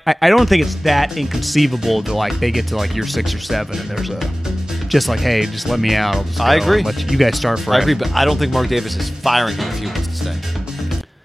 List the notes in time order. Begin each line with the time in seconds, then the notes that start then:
0.38 E2 E3, kick, closed hi-hat, high conga, shekere
0.50 closed hi-hat, shekere
0.62 F#3, kick, closed hi-hat, high conga, shekere
0.74 closed hi-hat, high conga, shekere
0.86 E2 E3, closed hi-hat, high conga, shekere
0.98 kick, high conga, shekere
1.09 E3, muted fingered electric bass stroke, closed hi-hat, shekere
1.22 E2, closed hi-hat, high conga, shekere
1.33 D3, kick, closed hi-hat, high conga, shekere
1.46 closed hi-hat, shekere
1.58 E3, closed hi-hat, shekere
1.70 closed hi-hat, shekere
1.82 D3, closed hi-hat, high conga, shekere
1.94 A2, high conga, shekere
2.05 E3, kick, closed hi-hat, shekere
2.19 shekere
2.30 E2 E3, kick, closed hi-hat, shekere
2.42 closed hi-hat, shekere
2.54 D3, closed hi-hat, high conga, shekere
2.67 closed hi-hat, shekere
2.78 E2, closed hi-hat, high conga, shekere
2.90 kick, high conga, shekere
3.01 C#3, muted fingered electric bass stroke, closed hi-hat, shekere
3.14 E2 D3, closed hi-hat, high conga, shekere
3.25 E3, kick, closed hi-hat, high conga, shekere
3.38 closed hi-hat, shekere
3.50 D3 E3, kick, closed hi-hat, shekere
3.62 shekere
3.72 E3, closed hi-hat, high conga, shekere
3.85 A2, shekere
3.97 F#3, kick, closed hi-hat, shekere
4.10 shekere
4.21 E2 E3, kick, closed hi-hat, shekere
4.33 closed hi-hat, shekere
4.44 F#3, kick, closed hi-hat, high conga, shekere
4.57 closed hi-hat, shekere
4.68 E2 E3, closed hi-hat, high conga, shekere
4.81 kick, high conga, shekere
4.93 E3, muted fingered electric bass stroke, open hi-hat, shekere
5.05 E2, closed hi-hat, high conga, shekere
5.17 D3, kick, closed hi-hat, high conga, shekere
5.30 closed hi-hat, shekere
5.41 E3, closed hi-hat, shekere
5.54 closed hi-hat, shekere
5.65 D3, closed hi-hat, high conga, shekere
5.77 A2, high conga, shekere
5.88 E3, kick, closed hi-hat, shekere
6.01 shekere
6.13 E2 E3, kick, closed hi-hat, high conga, shekere
6.25 closed hi-hat, shekere
6.36 D3, closed hi-hat, high conga, shekere
6.49 closed hi-hat, shekere
6.60 E2, closed hi-hat, high conga, shekere
6.73 kick, high conga, shekere
6.84 C#3, muted fingered electric bass stroke, open hi-hat, shekere
6.96 E2 D3, closed hi-hat, high conga, shekere
7.08 E3, kick, closed hi-hat, high conga, shekere
7.21 closed hi-hat, shekere
7.33 D3 E3, kick, closed hi-hat, shekere
7.44 shekere
7.56 E3, closed hi-hat, high conga, shekere
7.67 A2, high conga, shekere
7.80 F#3, kick, closed hi-hat, low conga, shekere
7.92 low conga, shekere
8.04 E2 E3, kick, closed hi-hat, high conga, shekere
8.17 closed hi-hat, shekere
8.27 F#3, kick, closed hi-hat, high conga, shekere
8.39 closed hi-hat, high conga, shekere
8.51 E2 E3, closed hi-hat, high conga, shekere
8.64 kick, high conga, shekere
8.76 E3, muted fingered electric bass stroke, open hi-hat, shekere
8.88 E2, closed hi-hat, high conga, shekere
8.99 D3, kick, closed hi-hat, high conga, shekere
9.12 closed hi-hat, shekere
9.23 E3, closed hi-hat, shekere
9.36 closed hi-hat, shekere
9.47 D3, closed hi-hat, high conga, shekere
9.59 A2, snare
9.70 E3, kick, closed hi-hat, shekere
9.84 snare, shekere
9.95 E2 E3, kick, closed hi-hat, shekere
10.08 closed hi-hat, shekere
10.19 D3, closed hi-hat, high conga, shekere
10.31 closed hi-hat, high conga, shekere
10.42 E2, closed hi-hat, high conga, shekere
10.55 kick, high conga, shekere
10.67 C#3, muted fingered electric bass stroke, open hi-hat, shekere
10.79 E2 D3, closed hi-hat, high conga, shekere
10.91 E3, kick, closed hi-hat, shekere